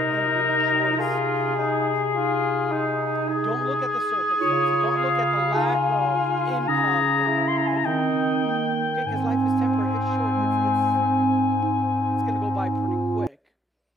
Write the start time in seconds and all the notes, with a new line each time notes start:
Already playing: C3 D#4 A#4
0.99 F4 G#4
1.56 D#4
2.13 D#4 F4
2.71 D#4
3.28 G#4
4.39 C#3 F4 C#5
4.96 F5
5.53 D#4 F4 G#5
6.68 C#3 C#4 G#4 A#5
7.27 E4
7.48 C6
7.57 A#5
7.67 G#5
7.77 A#5
7.85 D#3 C4 D#4 G5
8.45 A#3
9.06 G#2 C4 G#5
10.36 G#3
10.99 C4
11.63 D#4
12.87 F4